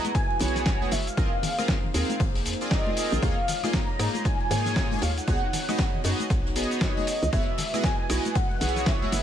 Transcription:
Already playing: analog synth pad G#3 E4 F#4 B4, soft synth lead A#5
0.05 closed hi-hat, high conga, cabasa
0.15 soft synth lead G#5, kick, closed hi-hat, ride, cabasa
0.30 ride
0.39 fm bass B1, analog polysynth B3 E4 F#4 G#4 C#5, soft synth lead G#5, open hi-hat, ride, low conga, cabasa
0.48 closed hi-hat
0.56 snare, closed hi-hat, cabasa
0.66 kick, snare, closed hi-hat, ride, cabasa
0.81 analog polysynth B3 E4 F#4 G#4 C#5, high conga
0.91 fm bass F#1, soft synth lead E5, open hi-hat, ride, cabasa
1.07 soft synth lead F5, closed hi-hat, cabasa
1.17 fm bass A#1, analog synth pad A#3 D#4 G#4 C5, analog polysynth C4 F4 G#4 A#4 D#5, kick, closed hi-hat, ride, cabasa
1.43 open hi-hat, ride, low conga, cabasa
1.58 analog polysynth C4 F4 G#4 A#4 F5, cross-stick, closed hi-hat, high conga, cabasa
1.68 kick, snare, closed hi-hat, ride, cabasa
1.84 low conga
1.94 fm bass D#2, analog polysynth C4 F4 G#4 A#4 F5, open hi-hat, ride, cabasa
2.09 closed hi-hat, high conga, cabasa
2.20 fm bass G#1, kick, closed hi-hat, ride, cabasa
2.35 snare, open hi-hat
2.45 fm bass F2, open hi-hat, ride, cabasa
2.53 closed hi-hat
2.61 analog polysynth C4 F4 G#4 A#4 D5, closed hi-hat, cabasa
2.71 soft synth lead D#5, kick, snare, closed hi-hat, ride, cabasa
2.87 high conga
2.96 analog polysynth C4 F4 G#4 A#4 G5, open hi-hat, ride, cabasa
3.12 fm bass A#1, closed hi-hat, low conga, cabasa
3.22 fm bass D#2, analog synth pad G#3 D#4 F4 C#5, analog polysynth A#3 D#4 F4 G#4 C#5, soft synth lead F5, kick, closed hi-hat, ride, cabasa
3.48 open hi-hat, ride, low conga, cabasa
3.63 analog polysynth A#3 D#4 F4 G#4 D#5, cross-stick, snare, closed hi-hat, high conga, cabasa
3.73 soft synth lead A#5, kick, snare, closed hi-hat, ride, cabasa
3.99 fm bass G#2, analog polysynth A#3 D#4 F4 G#4 D#5, cross-stick, open hi-hat, ride, cabasa
4.14 closed hi-hat, high conga, cabasa
4.25 soft synth lead G#5, kick, closed hi-hat, ride, cabasa
4.40 ride
4.51 fm bass G#2, analog polysynth A#3 D#4 F4 G#4 C#5, soft synth lead G#5, open hi-hat, ride, low conga, cabasa
4.59 closed hi-hat
4.66 snare, closed hi-hat, cabasa
4.76 kick, snare, closed hi-hat, ride, cabasa
4.91 analog polysynth A#3 D#4 F4 G#4 C#5, high conga
5.01 fm bass D#2, soft synth lead F5, open hi-hat, ride, cabasa
5.17 soft synth lead F#5, closed hi-hat, cabasa
5.27 fm bass C#2, analog polysynth B3 D#4 F#4 G#4 C#5, analog synth pad B3 F#4 C#5, kick, closed hi-hat, ride, cabasa
5.53 open hi-hat, ride, low conga, cabasa
5.69 analog polysynth B3 D#4 F#4 G#4 D#5, cross-stick, closed hi-hat, high conga, cabasa
5.79 kick, snare, closed hi-hat, ride, cabasa
5.94 low conga
6.04 fm bass F#2, analog polysynth B3 D#4 F#4 G#4 D#5, open hi-hat, ride, cabasa
6.20 closed hi-hat, high conga, cabasa
6.30 fm bass B1, kick, closed hi-hat, ride, cabasa
6.46 snare
6.56 fm bass G#1, analog polysynth B3 D#4 F#4 G#4 C#5, open hi-hat, ride, cabasa
6.64 closed hi-hat
6.71 closed hi-hat, cabasa
6.81 soft synth lead D#5, kick, snare, closed hi-hat, ride, cabasa
6.97 analog polysynth B3 D#4 F#4 G#4 C#5, high conga
7.07 open hi-hat, ride, cabasa
7.22 fm bass C#2, closed hi-hat, low conga, cabasa
7.33 fm bass F#1, analog synth pad G#3 E4 B4, analog polysynth B3 E4 F#4 G#4 C#5, soft synth lead E5, kick, closed hi-hat, ride, cabasa
7.58 open hi-hat, ride, low conga, cabasa
7.74 analog polysynth B3 E4 F#4 G#4 D#5, cross-stick, snare, closed hi-hat, high conga, cabasa
7.84 soft synth lead G#5, kick, snare, closed hi-hat, ride, cabasa
8.09 fm bass B1, analog polysynth B3 E4 F#4 G#4 D#5, cross-stick, open hi-hat, ride, cabasa
8.25 closed hi-hat, high conga, cabasa
8.35 soft synth lead F#5, kick, closed hi-hat, ride, cabasa
8.51 ride
8.61 fm bass B1, analog polysynth B3 E4 F#4 G#4 C#5, open hi-hat, ride, low conga, cabasa
8.69 closed hi-hat
8.76 snare, closed hi-hat, cabasa
8.86 soft synth lead E5, kick, snare, closed hi-hat, ride, cabasa
9.02 analog polysynth B3 E4 F#4 G#4 C#5, high conga
9.12 fm bass F#1, open hi-hat, ride, cabasa

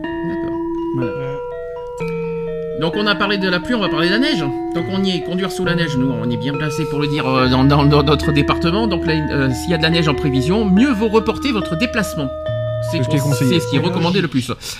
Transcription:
Already playing: kettle gongs E3
0.04 bronze metallophone E4 E5, kettle gongs E4
0.29 bronze metallophone E5
0.53 bronze metallophone B5
0.78 bronze metallophone B5
1.02 kettle gongs E4, bronze metallophone B4 B5
1.27 bronze metallophone B5
1.52 bronze metallophone E5
1.76 bronze metallophone B5
1.99 kettle gongs E3, bronze metallophone A#4 A#5
2.24 bronze metallophone A#5
2.47 bronze metallophone D#5
2.71 bronze metallophone D#5
2.93 bronze metallophone D#4 D#5, kettle gongs E4
3.18 bronze metallophone D#5
3.41 bronze metallophone A#5
3.63 bronze metallophone D#5
3.86 bronze metallophone E4 E5, kettle gongs E4
4.10 bronze metallophone E5
4.33 bronze metallophone F#5
4.56 bronze metallophone F#5
4.77 kettle gongs E4, bronze metallophone F#4 F#5
5.00 bronze metallophone F#5
5.22 bronze metallophone E5
5.44 bronze metallophone F#5
5.66 kettle gongs D#3, bronze metallophone B4 B5
5.89 bronze metallophone B5
6.10 bronze metallophone A#5
6.33 bronze metallophone A#5
6.54 kettle gongs E4, bronze metallophone A#4 A#5
6.75 bronze metallophone A#5
6.97 bronze metallophone B5
7.18 bronze metallophone A#5
7.38 bronze metallophone D#4 D#5, kettle gongs D#4
7.44 kettle gongs D#2
7.61 bronze metallophone D#5
7.81 bronze metallophone E5
8.03 bronze metallophone E5
8.23 bronze metallophone E4 E5, kettle gongs E4
8.45 bronze metallophone E5
8.67 bronze metallophone D#5
8.88 bronze metallophone E5
9.08 bronze metallophone D#4 D#5
9.29 bronze metallophone D#5
9.50 bronze metallophone F#5
9.72 bronze metallophone F#5
9.92 kettle gongs E4, bronze metallophone F#4 F#5
10.15 bronze metallophone F#5
10.36 bronze metallophone D#5
10.57 bronze metallophone F#5
10.77 bronze metallophone D#4 D#5, kettle gongs D#4
10.99 bronze metallophone D#5
11.21 bronze metallophone D#6
11.40 bronze metallophone D#6
11.62 kettle gongs E4, bronze metallophone D#5 D#6
11.82 bronze metallophone D#6
12.04 bronze metallophone D#6
12.24 bronze metallophone D#6
12.46 kettle gongs A#2, bronze metallophone D#5 D#6
12.67 bronze metallophone D#6
12.88 bronze metallophone B5
13.10 bronze metallophone B5
13.32 kettle gongs E4, bronze metallophone B4
13.52 bronze metallophone B5
13.74 bronze metallophone A#5
13.95 bronze metallophone B5

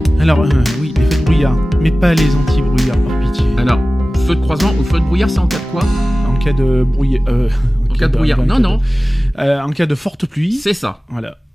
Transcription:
Already playing: nylon-string guitar D#3 G3 A#3 D#4
0.05 sub bass D#2, kick, closed hi-hat
0.35 marimba G3 A#3 D#4 G4
0.51 sub bass D#2, kick, cross-stick
0.66 snare, closed hi-hat
0.96 sub bass C2, marimba G3 A#3 D#4 G4, nylon-string guitar D#4, kick
1.11 snare
1.26 sub bass F1, nylon-string guitar F3, marimba G#3 C4 F4 G#4, kick
1.57 nylon-string guitar C4
1.72 sub bass G1, marimba G#3 C4 F4 G#4, kick
2.17 sub bass F1, marimba G#3 C4 F4 G#4, nylon-string guitar G#3, snare
2.48 sub bass F1, marimba G#3 C4 F4 G#4, nylon-string guitar C4, kick
2.78 snare
2.93 sub bass G#1, marimba G#3 C4 F4 G#4, kick
3.09 nylon-string guitar G#3 C4 F4
3.38 sub bass F1, marimba G#3 C4 F4 G#4, kick
3.69 sub bass C2, nylon-string guitar C3, marimba G3 C4 E4 G4, kick
3.99 nylon-string guitar C4
4.14 sub bass C2, marimba G3 C4 E4 G4, kick
4.60 sub bass A#1, marimba G3 C4 E4 G4, nylon-string guitar G3, snare
4.90 sub bass C2, nylon-string guitar C4, kick
5.20 marimba G3 C4 E4 G4
5.36 sub bass C2, kick
5.51 nylon-string guitar G3 C4 E4, snare
5.75 nylon-string guitar F3
5.81 sub bass F1, marimba G#3 C4 F4 G#4, nylon-string guitar G#3, kick, crash
5.90 nylon-string guitar C4
5.96 nylon-string guitar F4

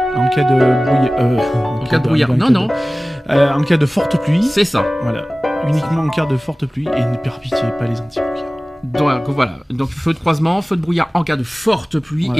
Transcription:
Already playing: analog synth lead F#5
0.60 grand piano D4 F#4 A4 C#5 E5
0.86 grand piano D4 F#4 A4 C#5 E5 F#5
1.13 grand piano E5
1.38 grand piano D4 F#4 A4 C#5 F#5 G#5
1.65 grand piano A5
1.90 grand piano A5
2.68 grand piano D4 B4 C5 E5
3.35 grand piano D4 B4 C5 D5
3.99 grand piano D4 B4 C5 E5
4.77 grand piano D4 B4 C5 C#5
4.84 grand piano D5
5.04 grand piano D5
5.30 grand piano E5
5.43 grand piano D4 B4 C5 G5
5.56 grand piano E5
5.82 grand piano G5 B5 E6
5.96 grand piano D6
6.08 grand piano E5 A5 C6
6.22 grand piano D5 B5
6.86 grand piano D4 F#4 C#5 D#5
6.93 grand piano E5
7.52 grand piano D4 F#4 C#5 E5
8.16 grand piano D4 F#4 C#5 E5
8.94 grand piano D4 F#4 C#5 F#5

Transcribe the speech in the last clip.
En cas de brouillard. euh, En cas de brouillard. Non, non, de- euh, en cas de forte pluie. c'est ça. Voilà. Uniquement en cas de forte pluie. Et par pitié, pas les anti-brouillards. Donc voilà, donc feu de croisement, feu de brouillard en cas de forte pluie, Voilà.